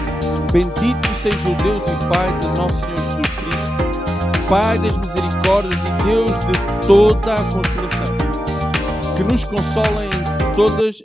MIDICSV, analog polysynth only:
0, 0, Header, 1, 2, 480
1, 0, Start_track
1, 0, Tempo, 550459
1, 1387, Time_signature, 4, 2, 24, 8
1, 9422, End_track
2, 0, Start_track
2, 0, Title_t, "Analog polysynth"
2, 0, Program_c, 0, 90
2, 0, Note_on_c, 0, 58, 87
2, 0, Note_on_c, 0, 62, 78
2, 0, Note_on_c, 0, 63, 76
2, 0, Note_on_c, 0, 67, 79
2, 0, Note_on_c, 0, 70, 96
2, 479, Note_off_c, 0, 58, 0
2, 479, Note_off_c, 0, 62, 0
2, 480, Note_off_c, 0, 63, 0
2, 480, Note_off_c, 0, 67, 0
2, 481, Note_off_c, 0, 70, 0
2, 1386, Note_on_c, 0, 60, 90
2, 1386, Note_on_c, 0, 63, 77
2, 1388, Note_on_c, 0, 67, 77
2, 1389, Note_on_c, 0, 68, 81
2, 1390, Note_on_c, 0, 72, 96
2, 1653, Note_off_c, 0, 60, 0
2, 1653, Note_off_c, 0, 63, 0
2, 1654, Note_off_c, 0, 67, 0
2, 1655, Note_off_c, 0, 68, 0
2, 1655, Note_off_c, 0, 72, 0
2, 1865, Note_on_c, 0, 60, 88
2, 1865, Note_on_c, 0, 63, 79
2, 1866, Note_on_c, 0, 67, 78
2, 1868, Note_on_c, 0, 68, 81
2, 1869, Note_on_c, 0, 70, 94
2, 2399, Note_off_c, 0, 60, 0
2, 2399, Note_off_c, 0, 63, 0
2, 2399, Note_off_c, 0, 67, 0
2, 2400, Note_off_c, 0, 68, 0
2, 2401, Note_off_c, 0, 70, 0
2, 3305, Note_on_c, 0, 60, 86
2, 3305, Note_on_c, 0, 63, 79
2, 3307, Note_on_c, 0, 65, 77
2, 3308, Note_on_c, 0, 68, 79
2, 3309, Note_on_c, 0, 72, 96
2, 3572, Note_off_c, 0, 60, 0
2, 3573, Note_off_c, 0, 63, 0
2, 3573, Note_off_c, 0, 65, 0
2, 3574, Note_off_c, 0, 68, 0
2, 3575, Note_off_c, 0, 72, 0
2, 3785, Note_on_c, 0, 60, 86
2, 3786, Note_on_c, 0, 63, 81
2, 3788, Note_on_c, 0, 65, 81
2, 3789, Note_on_c, 0, 68, 80
2, 3789, Note_on_c, 0, 72, 93
2, 4319, Note_off_c, 0, 60, 0
2, 4319, Note_off_c, 0, 63, 0
2, 4320, Note_off_c, 0, 65, 0
2, 4321, Note_off_c, 0, 68, 0
2, 4321, Note_off_c, 0, 72, 0
2, 5225, Note_on_c, 0, 58, 84
2, 5225, Note_on_c, 0, 62, 80
2, 5227, Note_on_c, 0, 65, 78
2, 5228, Note_on_c, 0, 68, 77
2, 5229, Note_on_c, 0, 70, 92
2, 5492, Note_off_c, 0, 58, 0
2, 5493, Note_off_c, 0, 62, 0
2, 5493, Note_off_c, 0, 65, 0
2, 5494, Note_off_c, 0, 68, 0
2, 5495, Note_off_c, 0, 70, 0
2, 5705, Note_on_c, 0, 58, 92
2, 5706, Note_on_c, 0, 62, 83
2, 5707, Note_on_c, 0, 65, 81
2, 5708, Note_on_c, 0, 68, 79
2, 5709, Note_on_c, 0, 70, 98
2, 6239, Note_off_c, 0, 58, 0
2, 6239, Note_off_c, 0, 62, 0
2, 6240, Note_off_c, 0, 65, 0
2, 6240, Note_off_c, 0, 68, 0
2, 6241, Note_off_c, 0, 70, 0
2, 7144, Note_on_c, 0, 58, 86
2, 7146, Note_on_c, 0, 62, 82
2, 7147, Note_on_c, 0, 63, 79
2, 7148, Note_on_c, 0, 67, 80
2, 7149, Note_on_c, 0, 70, 95
2, 7412, Note_off_c, 0, 58, 0
2, 7413, Note_off_c, 0, 62, 0
2, 7413, Note_off_c, 0, 63, 0
2, 7414, Note_off_c, 0, 67, 0
2, 7414, Note_off_c, 0, 70, 0
2, 7624, Note_on_c, 0, 58, 89
2, 7625, Note_on_c, 0, 62, 81
2, 7626, Note_on_c, 0, 63, 81
2, 7627, Note_on_c, 0, 67, 78
2, 7629, Note_on_c, 0, 72, 96
2, 8158, Note_off_c, 0, 58, 0
2, 8159, Note_off_c, 0, 62, 0
2, 8159, Note_off_c, 0, 63, 0
2, 8160, Note_off_c, 0, 67, 0
2, 8161, Note_off_c, 0, 72, 0
2, 9065, Note_on_c, 0, 60, 87
2, 9066, Note_on_c, 0, 63, 80
2, 9067, Note_on_c, 0, 67, 80
2, 9068, Note_on_c, 0, 68, 75
2, 9069, Note_on_c, 0, 72, 98
2, 9332, Note_off_c, 0, 60, 0
2, 9333, Note_off_c, 0, 63, 0
2, 9334, Note_off_c, 0, 67, 0
2, 9334, Note_off_c, 0, 68, 0
2, 9334, Note_off_c, 0, 72, 0
2, 9422, End_track
0, 0, End_of_file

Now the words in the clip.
Bendito seja o Deus e Pai de nosso Senhor Jesus Cristo, Pai das misericórdias e Deus de toda a consolação, que nos consola em todas